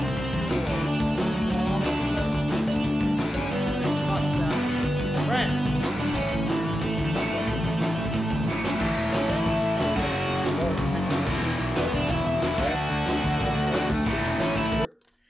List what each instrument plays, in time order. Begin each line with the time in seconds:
Already playing: overdriven electric guitar C3
0.00 picked electric bass C2, overdriven electric guitar G3, lead electric guitar C4 C5
0.08 kick
0.16 picked electric bass C2, overdriven electric guitar C3 G3, kick, open hi-hat
0.33 picked electric bass E2, overdriven electric guitar C3 G3, kick
0.47 picked electric bass C2, overdriven electric guitar C3 G3 C4, snare, open hi-hat
0.66 picked electric bass D2, overdriven electric guitar D3 A3 D4, lead electric guitar E3, kick
0.71 lead electric guitar E4
0.81 picked electric bass D2, overdriven electric guitar D3 A3, open hi-hat
0.86 lead electric guitar D4 D5
0.99 picked electric bass D2, overdriven electric guitar D3 A3, kick
1.15 picked electric bass D2, overdriven electric guitar D3 A3, lead electric guitar F#3, snare, open hi-hat
1.20 lead electric guitar F#4
1.32 picked electric bass D2, overdriven electric guitar D3 A3, lead electric guitar F#3
1.36 lead electric guitar F#4
1.42 kick
1.50 picked electric bass D2, overdriven electric guitar D3 A3, lead electric guitar F#3 F#4, kick, open hi-hat
1.66 picked electric bass G2, overdriven electric guitar D3 A3, kick
1.81 picked electric bass D2, overdriven electric guitar D3 A3 D4, lead electric guitar D4 D5, open hi-hat
1.86 snare
1.99 picked electric bass B1, overdriven electric guitar D3 A3 D4
2.17 picked electric bass D2, overdriven electric guitar D3 A3, lead electric guitar D4 D5, kick, open hi-hat
2.33 picked electric bass D2, overdriven electric guitar D3 A3, kick
2.48 picked electric bass D2, overdriven electric guitar D3 A3, lead electric guitar E3, snare, open hi-hat
2.53 lead electric guitar E4
2.67 picked electric bass D2, overdriven electric guitar D3 A3, lead electric guitar D5
2.71 lead electric guitar D4
2.76 kick
2.84 picked electric bass D2, overdriven electric guitar D3 A3, kick, open hi-hat
3.00 picked electric bass G2, overdriven electric guitar D3 A3, kick
3.17 picked electric bass A1, overdriven electric guitar D3 A3 D4, snare, open hi-hat
3.33 picked electric bass G1, overdriven electric guitar G2 D3 G3, lead electric guitar C#4 C#5, kick
3.51 picked electric bass G1, overdriven electric guitar G2 D3, distorted electric guitar G3, lead electric guitar B3 B4, open hi-hat
3.67 picked electric bass G1, overdriven electric guitar G2 D3, kick
3.84 picked electric bass G1, overdriven electric guitar G2 D3, lead electric guitar D4 D5, snare, open hi-hat
3.99 picked electric bass G1, overdriven electric guitar G2 D3
4.09 kick
4.15 picked electric bass G1, overdriven electric guitar G2 D3, lead electric guitar D4 D5, kick, open hi-hat
4.33 picked electric bass B1, overdriven electric guitar G2 D3, kick
4.49 picked electric bass G1, overdriven electric guitar G2 D3 G3, lead electric guitar B3 B4, snare, open hi-hat
4.65 picked electric bass E1, overdriven electric guitar G2 D3 G3
4.83 picked electric bass G1, overdriven electric guitar G2 D3, lead electric guitar B3 B4, kick, open hi-hat
4.99 picked electric bass G1, overdriven electric guitar G2 D3, kick
5.15 picked electric bass G1, overdriven electric guitar G2 D3, lead electric guitar C#4 C#5, snare, open hi-hat
5.32 picked electric bass G1, overdriven electric guitar G2 D3, lead electric guitar B3 B4
5.41 kick
5.49 picked electric bass G1, overdriven electric guitar G2 D3, kick, open hi-hat
5.65 picked electric bass B1, overdriven electric guitar G2 D3, kick
5.81 picked electric bass G1, overdriven electric guitar G2 D3 G3, snare, open hi-hat
5.97 picked electric bass E1, overdriven electric guitar G2 D3 G3, lead electric guitar D4 D5
6.12 picked electric bass A1, overdriven electric guitar A2 E3 A3, lead electric guitar C#4 C#5, kick, open hi-hat
6.30 picked electric bass A1, overdriven electric guitar A2 E3, kick
6.46 picked electric bass A1, overdriven electric guitar A2 E3, lead electric guitar E3 E4, snare, open hi-hat
6.63 picked electric bass A1, overdriven electric guitar A2 E3
6.73 kick
6.81 picked electric bass A1, overdriven electric guitar A2 E3, lead electric guitar A3 A4, kick, open hi-hat
6.97 picked electric bass D2, overdriven electric guitar A2 E3, kick
7.14 picked electric bass A1, overdriven electric guitar A2 E3 A3, snare, open hi-hat
7.31 picked electric bass G1, overdriven electric guitar A2 E3 A3
7.47 picked electric bass A1, overdriven electric guitar A2 E3, kick, open hi-hat
7.64 picked electric bass A1, overdriven electric guitar A2 E3, kick
7.79 picked electric bass A1, overdriven electric guitar A2 E3, snare, open hi-hat
7.96 picked electric bass A1, overdriven electric guitar A2 E3
8.06 kick
8.13 picked electric bass A1, overdriven electric guitar A2 E3, kick, open hi-hat
8.30 picked electric bass D2, overdriven electric guitar A2 E3, kick
8.47 picked electric bass A1, overdriven electric guitar A2 E3 A3, snare
8.64 picked electric bass G1, overdriven electric guitar A2 E3 A3, lead electric guitar C#4 C#5, snare
8.80 picked electric bass A1, overdriven electric guitar A2 E3 A3, kick, crash
8.97 picked electric bass E1
9.13 picked electric bass A1, lead electric guitar C#4 C#5, snare, open hi-hat
9.29 picked electric bass A1, lead electric guitar E4 E5, kick
9.45 picked electric bass A1, kick, open hi-hat
9.63 picked electric bass A1
9.78 picked electric bass E1, lead electric guitar E4 E5, snare, open hi-hat
9.95 picked electric bass F#1, overdriven electric guitar F#2 C#3 F#3, lead electric guitar F#4 F#5, kick, crash
10.12 picked electric bass F#1
10.28 picked electric bass F#1
10.45 picked electric bass F#1, snare, open hi-hat
10.61 picked electric bass F#1, kick
10.78 picked electric bass C#2, kick, open hi-hat
10.94 picked electric bass F#1
11.10 picked electric bass F#1, overdriven electric guitar F#2 C#3 F#3, snare, open hi-hat
11.26 picked electric bass E1, overdriven electric guitar E2 B2, kick, crash
11.30 overdriven electric guitar E3
11.43 picked electric bass E1
11.60 picked electric bass B1
11.75 picked electric bass E1, lead electric guitar B3 B4, snare, open hi-hat
11.92 picked electric bass E1, lead electric guitar D4 D5, kick
12.08 picked electric bass E1, lead electric guitar E4 E5, kick, open hi-hat
12.25 picked electric bass E1, lead electric guitar E4 E5
12.41 picked electric bass E1, overdriven electric guitar E2 B2 E3, snare, open hi-hat
12.56 picked electric bass D2, overdriven electric guitar D3 A3, lead electric guitar F#4 F#5, kick
12.60 overdriven electric guitar D4
12.74 picked electric bass D2, open hi-hat
12.91 picked electric bass D2
13.07 picked electric bass D2, snare, open hi-hat
13.24 picked electric bass D2, kick
13.40 picked electric bass A1, kick, open hi-hat
13.57 picked electric bass D2
13.72 picked electric bass D2, overdriven electric guitar D3 A3 D4, snare, open hi-hat
13.90 picked electric bass D2, kick
14.04 picked electric bass A1, overdriven electric guitar A2 E3 A3, kick, crash
14.22 picked electric bass E1
14.38 picked electric bass A1, lead electric guitar C#4 C#5, snare, open hi-hat
14.56 picked electric bass A1, lead electric guitar E4 E5, kick
14.72 picked electric bass A1, kick, open hi-hat